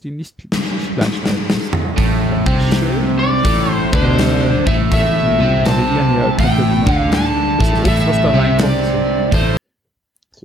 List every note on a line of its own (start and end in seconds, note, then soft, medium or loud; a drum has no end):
0.52 snare medium
1.01 snare medium
1.26 snare medium
1.50 snare medium
1.73 mid tom loud
1.97 2.43 A1 medium
1.97 2.44 A2 medium
1.97 2.45 A3 medium
1.97 kick medium
1.97 open hi-hat soft
2.46 3.41 C2 medium
2.46 3.43 C3 medium
2.46 3.44 C4 medium
2.46 kick medium
2.71 snare loud
2.71 open hi-hat soft
3.19 3.71 D5 medium
3.44 3.90 A1 medium
3.44 3.91 A2 medium
3.44 3.92 A3 medium
3.44 kick loud
3.44 open hi-hat soft
3.71 3.89 C5 medium
3.92 4.63 D2 medium
3.92 4.65 D3 medium
3.92 4.65 D4 loud
3.92 4.69 C5 medium
3.92 kick loud
4.19 snare medium
4.19 open hi-hat soft
4.66 4.90 A1 medium
4.66 4.90 A2 medium
4.66 4.91 A3 medium
4.66 4.74 E5 medium
4.66 kick loud
4.91 5.37 A1 medium
4.91 5.38 A2 medium
4.91 5.39 A3 medium
4.91 5.68 E5 medium
4.91 kick medium
4.91 open hi-hat soft
5.40 6.34 C2 medium
5.40 6.38 C3 medium
5.40 6.38 C4 medium
5.65 6.40 A5 medium
5.65 snare loud
5.65 open hi-hat soft
6.38 6.84 A1 medium
6.38 6.86 A2 medium
6.38 6.86 A3 medium
6.38 6.95 G5 medium
6.38 kick medium
6.38 open hi-hat soft
6.86 7.56 D2 medium
6.86 7.59 D3 medium
6.86 7.59 D4 loud
6.86 kick loud
6.95 7.13 F5 medium
7.12 7.88 A5 medium
7.12 snare medium
7.12 open hi-hat soft
7.60 7.84 A1 medium
7.60 7.83 A2 medium
7.60 7.84 A3 medium
7.60 kick medium
7.74 snare soft
7.84 8.30 A1 medium
7.84 8.32 A2 medium
7.84 8.32 A3 medium
7.84 8.62 E5 medium
7.84 kick loud
7.84 open hi-hat soft
8.34 9.28 C2 medium
8.34 9.31 C3 medium
8.34 9.32 C4 medium
8.59 9.34 D5 medium
8.59 snare loud
8.59 open hi-hat medium
9.32 9.57 A1 medium
9.32 9.57 A2 medium
9.32 9.57 A3 medium
9.32 9.57 C5 medium
9.32 kick medium
9.32 open hi-hat soft